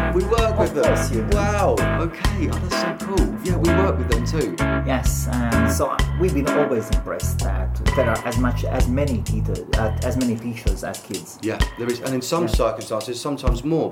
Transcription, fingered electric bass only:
0.00 0.33 B1 medium
0.39 0.63 E1 medium
0.87 1.27 G#1 medium
1.33 1.73 E1 loud
1.81 2.04 G#1 medium
2.26 2.66 E1 loud
3.49 3.64 A1 loud
3.67 4.07 E2 medium
4.13 4.37 A1 medium
4.61 5.01 C#2 medium
5.06 5.47 C#2 loud
5.54 5.78 E2 loud
6.00 6.41 C#2 medium
7.23 7.41 E1 medium
7.41 7.81 B1 medium
7.87 8.12 E1 medium
8.35 8.75 G#1 medium
8.81 9.21 E1 loud
9.28 9.52 G#1 medium
9.74 10.14 E1 loud

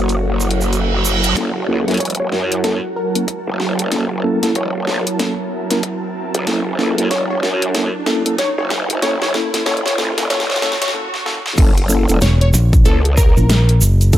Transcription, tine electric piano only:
0.00 1.34 A#3 medium
0.00 1.34 C#4 medium
0.00 1.34 E4 medium
0.00 1.34 A4 medium
1.37 1.49 A#3 medium
1.37 1.49 C#4 medium
1.37 1.49 E4 medium
1.37 1.49 A4 medium
1.68 1.83 A#3 medium
1.68 1.83 C#4 medium
1.68 1.83 E4 medium
1.68 1.83 A4 medium
1.88 1.96 A#3 medium
1.88 1.96 C#4 medium
1.88 1.96 E4 medium
1.88 1.96 A4 medium
2.64 2.77 A#3 medium
2.64 2.77 C#4 medium
2.64 2.77 E4 medium
2.64 2.77 A4 medium
3.15 3.24 A#3 medium
3.15 3.24 C#4 medium
3.15 3.24 E4 medium
3.15 3.24 A#4 medium
3.92 4.04 A#3 medium
3.92 4.04 C#4 medium
3.92 4.04 E4 medium
3.92 4.04 A4 medium
4.24 4.38 A#3 medium
4.24 4.38 C#4 medium
4.24 4.38 E4 medium
4.24 4.39 A4 medium
4.43 4.51 A#3 medium
4.43 4.51 C#4 medium
4.43 4.51 E4 medium
4.43 4.51 A4 medium
5.19 5.32 A#3 medium
5.19 5.32 C#4 medium
5.19 5.32 E4 medium
5.19 5.32 A4 medium
5.71 5.79 A#3 medium
5.71 5.79 C#4 medium
5.71 5.79 E4 medium
5.71 5.79 A#4 medium
6.47 6.60 A#3 medium
6.47 6.60 C#4 medium
6.47 6.60 E4 medium
6.47 6.60 A4 medium
6.79 6.94 A#3 medium
6.79 6.94 C#4 medium
6.79 6.94 E4 medium
6.79 6.94 A4 medium
6.98 7.06 A#3 medium
6.98 7.06 C#4 medium
6.98 7.06 E4 medium
6.98 7.06 A4 medium
7.75 7.87 A#3 medium
7.75 7.87 C#4 medium
7.75 7.87 E4 medium
7.75 7.87 A4 medium
8.07 8.21 A#3 medium
8.07 8.21 C#4 medium
8.07 8.21 E4 medium
8.07 8.21 A4 medium
8.26 8.34 A#3 medium
8.26 8.34 C#4 medium
8.26 8.34 E4 medium
8.26 8.34 A4 medium
9.02 9.15 A#3 medium
9.02 9.15 C#4 medium
9.02 9.15 E4 medium
9.02 9.15 A4 loud
9.34 9.49 A#3 medium
9.34 9.49 C#4 medium
9.34 9.49 E4 medium
9.34 9.49 A4 medium
9.54 9.62 A#3 medium
9.54 9.62 C#4 medium
9.54 9.62 E4 medium
9.54 9.62 A4 medium
9.66 9.79 A#3 loud
9.66 9.79 C#4 medium
9.66 9.79 E4 medium
9.66 9.79 A4 loud
9.98 10.13 A#3 medium
9.98 10.13 C#4 medium
9.98 10.13 E4 medium
9.98 10.13 A4 medium
10.18 10.26 A#3 medium
10.18 10.26 C#4 medium
10.18 10.26 E4 medium
10.18 10.26 A4 medium
10.30 10.43 A#3 medium
10.30 10.43 C#4 medium
10.30 10.43 E4 medium
10.30 10.43 A4 loud
10.62 10.75 A#3 medium
10.62 10.75 C#4 medium
10.62 10.75 E4 medium
10.62 10.75 A4 loud
10.94 11.07 A#3 medium
10.94 11.07 C#4 medium
10.94 11.07 E4 medium
10.94 11.07 A4 loud
11.26 11.38 A#3 loud
11.26 11.38 C#4 medium
11.26 11.38 E4 medium
11.26 11.38 A4 loud
11.58 11.70 A#3 medium
11.58 11.70 C#4 medium
11.58 11.70 E4 medium
11.58 11.70 A4 loud
11.90 12.04 A#3 medium
11.90 12.04 C#4 medium
11.90 12.04 E4 medium
11.90 12.04 A4 medium
12.09 12.17 A#3 medium
12.09 12.17 C#4 medium
12.09 12.17 E4 medium
12.09 12.17 A4 medium
12.85 12.98 A#3 medium
12.85 12.98 C#4 medium
12.85 12.98 E4 medium
12.85 12.98 A4 medium
13.37 13.45 A#3 medium
13.37 13.45 C#4 medium
13.37 13.45 E4 medium
13.37 13.45 A#4 medium
14.13 14.18 A#3 loud
14.13 14.18 C#4 medium
14.13 14.18 E4 medium
14.13 14.18 A4 loud

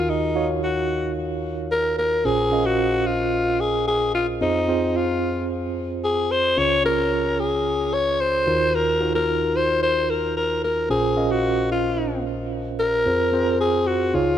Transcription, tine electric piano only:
0.00 1.94 D#2 medium
0.00 1.94 D#3 medium
0.00 0.31 D#4 medium
0.00 0.31 F4 medium
0.00 0.32 F#4 medium
0.00 0.32 A#4 medium
0.35 1.35 D#4 medium
0.35 1.35 F#4 medium
0.35 1.36 C#5 medium
0.35 1.35 F5 medium
2.25 4.37 A#1 medium
2.25 4.38 A#2 medium
2.25 2.50 C#4 medium
2.25 2.50 F4 medium
2.25 2.50 A#4 medium
2.25 2.50 C5 medium
2.52 3.51 C#4 medium
2.52 3.52 A#4 medium
2.52 3.52 D#5 medium
2.52 3.52 F5 medium
4.41 6.54 F2 medium
4.41 4.66 C4 medium
4.41 4.66 F4 medium
4.41 4.66 G#4 medium
4.41 4.67 C5 medium
4.68 5.68 C4 medium
4.68 5.68 F4 medium
4.68 5.68 G#4 medium
4.68 5.68 C5 medium
6.57 8.43 C#2 medium
6.57 8.43 C#3 medium
6.57 6.82 C#4 medium
6.57 6.82 F4 medium
6.57 6.83 G#4 medium
6.57 6.83 C#5 medium
6.84 7.84 C#4 medium
6.84 7.84 F4 medium
6.84 7.84 G#4 medium
6.84 7.84 C#5 medium
8.46 10.59 D#2 medium
8.46 10.59 D#3 medium
8.46 8.96 D#4 medium
8.46 8.96 F4 medium
8.46 8.97 F#4 medium
8.46 8.97 A#4 medium
9.00 10.00 D#4 medium
9.00 10.00 F4 medium
9.00 10.00 F#4 medium
9.00 10.01 A#4 medium
10.90 13.02 A#1 medium
10.90 13.02 A#2 medium
10.90 11.15 C#4 medium
10.90 11.15 F4 medium
10.90 11.15 A#4 medium
10.90 11.15 C5 medium
11.16 12.16 C#4 medium
11.16 12.17 A#4 medium
11.16 12.17 D#5 medium
11.16 12.16 F5 medium
13.06 14.10 F2 medium
13.06 13.31 C4 medium
13.06 13.31 F4 medium
13.06 13.31 G#4 medium
13.06 13.31 C5 medium
13.32 14.14 C4 medium
13.32 14.13 F4 medium
13.32 14.13 G#4 medium
13.32 14.15 C5 medium
14.14 14.38 C#2 medium
14.14 14.38 C#3 medium
14.14 14.38 D#4 medium
14.14 14.38 F4 medium
14.14 14.38 G#4 medium
14.14 14.38 C#5 medium

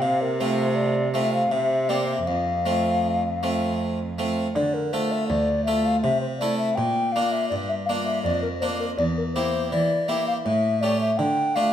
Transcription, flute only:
0.02 0.23 F5 medium
0.21 0.41 A#4 medium
0.40 0.77 C5 medium
0.76 1.12 D5 medium
1.13 1.31 E5 medium
1.33 1.53 F5 medium
1.52 1.91 E5 medium
1.89 2.08 D5 soft
2.09 2.28 E5 soft
2.27 3.80 F5 medium
4.55 4.75 D5 medium
4.74 4.94 A#4 medium
4.93 5.13 C5 soft
5.12 5.27 E5 medium
5.28 5.64 D5 medium
5.65 5.87 E5 medium
5.85 6.00 F5 medium
6.01 6.20 E5 medium
6.21 6.27 C5 medium
6.39 6.58 D5 medium
6.58 6.77 E5 medium
6.75 7.14 G5 medium
7.12 7.33 F5 medium
7.32 7.48 E5 medium
7.49 7.55 D5 medium
7.69 7.75 E5 medium
7.86 7.92 F5 medium
8.05 8.22 E5 medium
8.23 8.42 D5 medium
8.42 8.48 A#4 medium
8.60 8.66 C5 medium
8.79 8.85 A#4 soft
8.98 9.04 D5 medium
9.17 9.23 A#4 medium
9.34 9.71 C5 medium
9.71 10.10 D5 medium
10.09 10.27 E5 medium
10.28 10.34 F5 medium
10.45 10.83 E5 medium
10.81 11.00 D5 medium
11.01 11.19 E5 medium
11.18 11.57 G5 medium
11.55 11.72 F5 medium

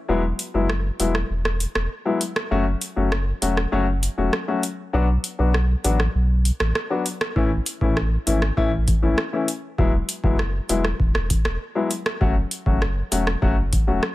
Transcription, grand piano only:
0.09 0.21 F#3 medium
0.09 0.21 G#3 medium
0.09 0.21 B3 medium
0.09 0.21 E4 medium
0.54 0.66 F#3 medium
0.54 0.67 G#3 medium
0.54 0.67 B3 medium
0.54 0.67 E4 medium
1.00 1.12 F#3 medium
1.00 1.12 G#3 medium
1.00 1.12 B3 medium
1.00 1.12 E4 medium
2.05 2.18 F#3 medium
2.05 2.18 G#3 medium
2.05 2.18 B3 medium
2.05 2.18 E4 medium
2.51 2.63 F#3 medium
2.51 2.63 A3 medium
2.51 2.64 C#4 medium
2.51 2.64 F#4 loud
2.96 3.09 F#3 medium
2.96 3.09 A3 medium
2.96 3.09 C#4 medium
2.96 3.09 F#4 medium
3.42 3.54 F#3 medium
3.42 3.54 A3 medium
3.42 3.54 C#4 medium
3.42 3.55 F#4 medium
3.72 3.85 F#3 medium
3.72 3.85 A3 medium
3.72 3.85 C#4 medium
3.72 3.85 F#4 loud
4.18 4.30 F#3 medium
4.18 4.30 A3 medium
4.18 4.30 C#4 medium
4.18 4.30 F#4 medium
4.48 4.60 F#3 medium
4.48 4.60 A3 medium
4.48 4.61 C#4 medium
4.48 4.61 F#4 medium
4.93 5.06 F#3 medium
4.93 5.06 B3 medium
4.93 5.06 D4 medium
4.93 5.06 F#4 loud
5.39 5.51 F#3 medium
5.39 5.51 B3 medium
5.39 5.51 D4 medium
5.39 5.51 F#4 medium
5.84 5.97 F#3 medium
5.84 5.97 B3 medium
5.84 5.97 D4 medium
5.84 5.97 F#4 medium
6.90 7.03 F#3 medium
6.90 7.03 B3 medium
6.90 7.03 D4 medium
6.90 7.03 F#4 medium
7.36 7.48 E3 medium
7.36 7.48 A3 medium
7.36 7.48 C#4 medium
7.36 7.49 E4 medium
7.81 7.94 E3 medium
7.81 7.94 A3 medium
7.81 7.94 C#4 medium
7.81 7.94 E4 medium
8.27 8.39 E3 medium
8.27 8.39 A3 medium
8.27 8.39 C#4 medium
8.27 8.39 E4 medium
8.57 8.69 E3 medium
8.57 8.69 A3 medium
8.57 8.70 C#4 medium
8.57 8.70 E4 loud
9.02 9.15 E3 medium
9.02 9.15 A3 medium
9.02 9.15 C#4 medium
9.02 9.15 E4 medium
9.33 9.45 E3 medium
9.33 9.45 A3 medium
9.33 9.45 C#4 medium
9.33 9.46 E4 medium
9.78 9.91 F#3 medium
9.78 9.91 G#3 medium
9.78 9.91 B3 medium
9.78 9.91 E4 loud
10.24 10.36 F#3 medium
10.24 10.36 G#3 medium
10.24 10.36 B3 medium
10.24 10.36 E4 medium
10.69 10.82 F#3 medium
10.69 10.82 G#3 medium
10.69 10.82 B3 medium
10.69 10.82 E4 medium
11.75 11.88 F#3 medium
11.75 11.88 G#3 medium
11.75 11.88 B3 medium
11.75 11.88 E4 medium
12.21 12.33 F#3 medium
12.21 12.33 A3 medium
12.21 12.33 C#4 medium
12.21 12.33 F#4 loud
12.66 12.79 F#3 medium
12.66 12.79 A3 medium
12.66 12.79 C#4 medium
12.66 12.79 F#4 medium
13.12 13.24 F#3 medium
13.12 13.24 A3 medium
13.12 13.24 C#4 medium
13.12 13.24 F#4 medium
13.42 13.54 F#3 medium
13.42 13.54 A3 medium
13.42 13.54 C#4 medium
13.42 13.55 F#4 loud
13.87 14.00 F#3 medium
13.87 14.00 A3 medium
13.87 14.00 C#4 medium
13.87 14.00 F#4 medium

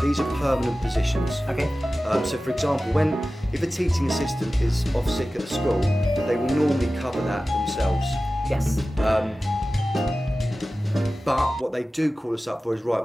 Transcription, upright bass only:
0.00 0.29 D#2 loud
0.30 0.40 C#2 medium
0.40 0.51 B1 medium
0.52 0.61 G#1 medium
0.61 0.93 B1 medium
0.94 1.26 A#1 medium
1.27 1.59 G#1 medium
1.59 1.91 C#2 medium
1.91 2.24 D#2 medium
2.25 2.57 E2 medium
2.57 2.89 F#2 medium
2.91 3.10 G2 loud
3.11 muted upright bass stroke soft
3.23 3.54 G#2 medium
3.55 3.87 F#2 medium
3.88 4.20 E2 medium
4.21 4.52 C2 medium
4.53 4.85 A#1 medium
4.86 5.05 G#1 loud
5.18 5.37 F2 medium
5.37 muted upright bass stroke soft
5.50 5.82 C2 medium
5.83 6.15 G2 medium
6.48 6.80 G2 medium
6.80 7.12 D#2 medium
7.15 7.26 C2 medium
7.25 7.35 G#1 medium
7.35 7.45 F1 medium
7.45 7.78 D2 medium
7.79 8.10 C2 medium
8.11 8.43 G#1 medium
8.43 8.76 C2 medium
8.76 9.07 D#2 medium
9.08 9.40 F2 medium
9.40 9.54 G2 medium
9.52 9.62 D#2 medium
9.63 9.73 C2 medium
9.73 10.06 G#2 loud
10.06 10.38 C3 medium
10.40 10.58 A#2 medium
10.58 muted upright bass stroke soft
10.71 11.04 G#2 loud
11.05 11.37 D#2 medium
11.37 11.61 D2 medium

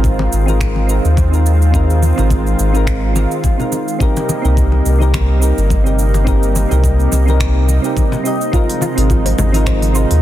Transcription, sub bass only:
0.00 0.28 G#1 medium
0.33 1.00 G#1 medium
1.05 2.13 D#2 medium
2.18 2.55 G#1 loud
2.59 3.26 G#1 medium
4.45 4.81 C2 loud
4.85 5.52 C2 medium
5.57 6.65 G1 medium
6.71 7.08 C2 loud
7.12 7.79 C2 medium
8.97 9.34 G#1 loud
9.38 10.05 G#1 medium
10.11 10.21 D#2 medium

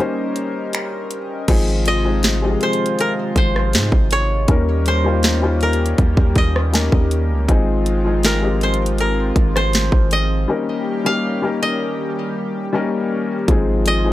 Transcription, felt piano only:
0.00 1.50 G3 medium
0.00 1.50 A#3 medium
0.00 1.50 C#4 medium
0.00 1.50 D#4 medium
0.00 1.50 A#4 medium
0.00 1.16 C5 medium
1.48 1.92 F3 medium
1.48 1.92 G#3 medium
1.48 1.93 C4 medium
1.48 1.93 D#4 medium
1.48 1.93 G#4 loud
2.04 2.34 F3 medium
2.04 2.34 G#3 medium
2.04 2.34 C4 medium
2.04 2.35 D#4 medium
2.04 2.35 G#4 medium
2.42 3.59 F3 medium
2.42 3.59 G#3 medium
2.42 3.59 C4 medium
2.42 3.60 D#4 medium
2.42 2.50 G4 medium
2.51 3.63 G#4 medium
4.48 4.92 G3 medium
4.48 4.92 A#3 medium
4.48 4.93 C#4 medium
4.48 4.93 D#4 medium
4.48 4.93 A#4 medium
5.04 5.34 G3 medium
5.04 5.34 A#3 medium
5.04 5.34 C#4 medium
5.04 5.35 D#4 medium
5.04 5.35 F4 medium
5.42 6.59 G3 medium
5.42 6.59 A#3 medium
5.42 6.59 C#4 medium
5.42 6.60 D#4 medium
5.42 6.60 F4 medium
6.73 7.33 G3 medium
6.73 7.33 A#3 medium
6.73 7.34 C#4 medium
6.73 7.34 D#4 medium
6.73 7.34 A#4 medium
7.48 7.92 F3 medium
7.48 7.92 G#3 medium
7.48 7.93 C4 medium
7.48 7.93 D#4 medium
7.48 7.93 G#4 loud
8.04 8.34 F3 medium
8.04 8.34 G#3 medium
8.04 8.34 C4 medium
8.04 8.35 D#4 medium
8.04 8.35 G#4 medium
8.42 9.59 F3 medium
8.42 9.59 G#3 medium
8.42 9.59 C4 medium
8.42 9.60 D#4 medium
8.42 9.60 G4 medium
10.48 10.92 G3 medium
10.48 10.92 A#3 medium
10.48 10.93 C#4 medium
10.48 10.93 D#4 medium
10.48 10.93 A#4 medium
11.04 11.34 G3 medium
11.04 11.34 A#3 medium
11.04 11.34 C#4 medium
11.04 11.35 D#4 medium
11.04 11.35 G4 medium
11.42 12.59 G3 medium
11.42 12.59 A#3 medium
11.42 12.59 C#4 medium
11.42 12.60 D#4 medium
11.42 12.60 A#4 medium
12.73 13.33 G3 medium
12.73 13.33 A#3 medium
12.73 13.34 C#4 medium
12.73 13.34 D#4 medium
12.73 13.34 A#4 loud
13.48 13.92 F3 medium
13.48 13.92 G#3 medium
13.48 13.93 C4 medium
13.48 13.93 D#4 medium
13.48 13.93 G#4 loud
14.04 14.12 F3 medium
14.04 14.12 G#3 medium
14.04 14.12 C4 medium
14.04 14.12 D#4 medium
14.04 14.12 G#4 medium

